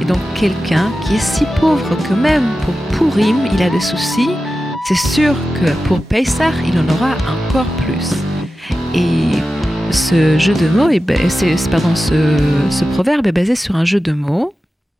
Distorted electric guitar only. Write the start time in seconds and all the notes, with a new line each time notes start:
Already playing: D3 A3 D4 F#4
0.13 E3 G3 B3 E4
1.06 E3 G3 B3 E4
2.28 D3 F#3 A3 D4
3.19 D3 F#3 A3
3.23 D4
5.04 E2 B2 E3
5.65 G2 D3 G3
5.97 muted distorted electric guitar stroke
6.26 E2 B2 E3
6.88 D3 A3 D4
7.18 A2 E3 A3
7.50 E2 B2 E3
8.10 G2 D3 G3
8.41 muted distorted electric guitar stroke
8.70 E2 B2 E3
9.31 D3 A3 D4
9.61 A2 E3 A3
9.92 C3 G3 C4
10.54 D3 A3 D4
10.85 muted distorted electric guitar stroke
11.16 C3 G3 C4
11.77 A2 E3 A3
12.07 E3 B3 E4
12.39 C3 G3 C4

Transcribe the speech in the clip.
Et donc, quelqu'un qui est si pauvre que même pour Purim, il a des soucis, c'est sûr que pour Pesach, il en aura encore plus. Et ce jeu de mots, pardon, ce, proverbe est basé sur un jeu de mots